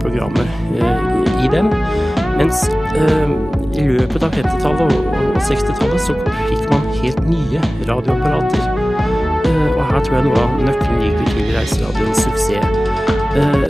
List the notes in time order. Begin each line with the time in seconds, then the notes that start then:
Already playing: C#3 E3 A3 E4 A4
0.13 C#2
0.35 A1, kick, snare
0.58 A1
0.81 B1 B2 D#3 F#3 D#4 F#4, kick
1.03 B1
1.26 B1, kick, snare
1.49 B1 G#4
1.72 B1 G#4, kick
1.94 D#2
2.17 B1 F#4, kick, snare
2.40 B1
2.62 F#1 A2 C#3 C#4 A4, kick
2.85 F#1
3.08 F#1, kick, snare
3.31 F#1
3.54 F#1, kick
3.76 A1
3.99 F#1, kick, snare
4.10 snare
4.22 F#1, snare
4.33 snare
4.44 E1 E3 G#3 B3 F#4, kick
4.67 E1
4.90 E1, kick, snare
5.13 E1 G#4
5.35 E1 G#4, kick
5.58 G#1
5.81 E1 B4, kick, snare
6.03 E1
6.26 A1 C#3 A3 E4 A4, kick
6.49 A1
6.72 A1, kick, snare
6.94 A1
7.17 A1, kick
7.40 C#2
7.63 A1, kick, snare
7.85 A1
8.08 B1 B2 D#3 F#3 D#4 F#4, kick
8.31 B1
8.54 B1, kick, snare
8.76 B1 G#4
8.99 B1 A4, kick
9.22 D#2
9.44 B1 B4, kick, snare
9.67 B1
9.90 F#1 A2 C#3 C#4 F#4 A4, kick
10.13 F#1
10.35 F#1, kick, snare
10.58 F#1 G#4
10.81 C#2 G#2, kick, reverse cymbal
11.04 D#2
11.26 C#2, kick, snare
11.49 C#2
11.72 F#1 C#3 F#3 A3 F#4, kick, closed hi-hat, crash
11.83 closed hi-hat
11.94 F#1 A4, closed hi-hat
12.06 closed hi-hat
12.17 F#1, kick, snare, closed hi-hat
12.29 closed hi-hat
12.40 F#1, closed hi-hat
12.51 closed hi-hat
12.62 F#1 A4, kick, closed hi-hat
12.74 closed hi-hat
12.85 F#1, closed hi-hat
12.96 closed hi-hat
13.08 F#1, kick, snare, clap, closed hi-hat
13.19 closed hi-hat
13.31 F#1, open hi-hat
13.42 closed hi-hat
13.53 F#1 C#5, kick, closed hi-hat